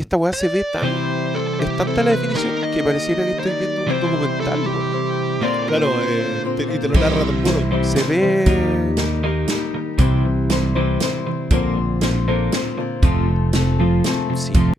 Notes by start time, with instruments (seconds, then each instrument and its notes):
0.33 lead electric guitar D5
0.82 steel-string acoustic guitar C3 E3 G3 C4 E4 C5, clean electric guitar C3 E3 G3 C4 G4, lead electric guitar C5
1.34 steel-string acoustic guitar G3 C4 E4 C5, lead electric guitar A4
1.59 steel-string acoustic guitar G3 C4 E4 C5, lead electric guitar G4
1.85 steel-string acoustic guitar G3 C4 E4 C5, lead electric guitar A4
2.12 lead electric guitar B4
2.35 clean electric guitar D#3 A#3 D#4 G4, steel-string acoustic guitar D#3 G3 D#4 G4 A#4, lead electric guitar A#4
2.63 lead electric guitar D#5
2.86 steel-string acoustic guitar G3 D#4 G4 A#4
3.36 steel-string acoustic guitar G3 D#4 G4 A#4, lead electric guitar D5
3.87 clean electric guitar C3 E3 G3 C4 E4, steel-string acoustic guitar C3 E3 G3 C4 E4 C5, lead electric guitar C5
4.40 steel-string acoustic guitar G3 C4 E4 C5, lead electric guitar A4
4.66 lead electric guitar G4
4.91 steel-string acoustic guitar G3 C4 E4 C5
5.41 clean electric guitar A#2 D3 A#3 C4 F4, steel-string acoustic guitar A#2 D3 A#3 C4 F4 C5, lead electric guitar D5
5.69 lead electric guitar C5
5.92 steel-string acoustic guitar A#3 C4 F4 C5
6.19 steel-string acoustic guitar A#3 C4 F4 C5
6.43 steel-string acoustic guitar A#3 C4 F4 C5
6.68 steel-string acoustic guitar A#3 C4 F4 C5
6.94 fingered electric bass C2, steel-string acoustic guitar C3 E3 G3 C4 E4 C5, clean electric guitar C3 E3 G3, kick, crash
7.20 clean electric guitar C3 E3
7.45 clean electric guitar C3 E3, steel-string acoustic guitar G3 C4 E4 C5, snare, closed hi-hat
7.71 clean electric guitar C3 E3 G3, steel-string acoustic guitar G3 C4 E4 C5
7.96 clean electric guitar C3 E3, steel-string acoustic guitar G3 C4 E4, snare, closed hi-hat
8.00 steel-string acoustic guitar C5
8.22 clean electric guitar C3 E3, steel-string acoustic guitar G3 C4 E4 C5
8.46 fingered electric bass D#2, clean electric guitar D#3 A#3 D#4, steel-string acoustic guitar D#3 G3 D#4 G4 A#4, kick, closed hi-hat
8.73 clean electric guitar D#3 A#3
8.97 clean electric guitar D#3 A#3, steel-string acoustic guitar G3 D#4 G4 A#4, snare, closed hi-hat
9.23 clean electric guitar D#3 A#3 D#4, steel-string acoustic guitar D#4 G4 A#4
9.48 clean electric guitar D#3 A#3, steel-string acoustic guitar G3 D#4 G4 A#4, snare, closed hi-hat
9.74 clean electric guitar D#3 A#3
9.98 fingered electric bass C2, clean electric guitar C3 E3 G3, steel-string acoustic guitar C3 E3 G3 C4 E4 C5, kick, closed hi-hat
10.25 clean electric guitar C3 E3
10.50 clean electric guitar C3 E3, steel-string acoustic guitar G3 C4 E4 C5, snare, closed hi-hat
10.75 clean electric guitar C3 E3 G3, steel-string acoustic guitar G3 C4 E4 C5
11.00 clean electric guitar C3 E3, steel-string acoustic guitar G3 C4 E4 C5, snare, closed hi-hat
11.27 clean electric guitar C3 E3
11.50 fingered electric bass A#1, clean electric guitar A#2 D3 A#3, steel-string acoustic guitar A#2 D3 A#3 C4 F4 C5, kick, closed hi-hat
11.77 clean electric guitar A#2 D3
12.01 clean electric guitar A#2 D3, steel-string acoustic guitar A#3 C4 F4 C5, snare, closed hi-hat
12.28 clean electric guitar A#2 D3 A#3, steel-string acoustic guitar A#3 C4 F4 C5
12.52 clean electric guitar A#2 D3, steel-string acoustic guitar A#3 C4 F4 C5, snare, closed hi-hat
12.77 clean electric guitar A#2 D3, steel-string acoustic guitar A#3 C4 F4 C5
13.02 fingered electric bass F1, clean electric guitar F2 C3 F3, steel-string acoustic guitar F3 A3 C4 F4 A4, kick, closed hi-hat
13.29 clean electric guitar F2 C3
13.53 clean electric guitar F2 C3, steel-string acoustic guitar A3 C4 F4 A4, snare, closed hi-hat
13.78 clean electric guitar F2 C3 F3, steel-string acoustic guitar C4 F4 A4
14.04 clean electric guitar F2 C3, steel-string acoustic guitar A3 C4 F4 A4, snare, closed hi-hat
14.30 clean electric guitar F2 C3
14.54 fingered electric bass F1, clean electric guitar F2 C3 F3, steel-string acoustic guitar F3 A3 C4 F4 A4, kick, closed hi-hat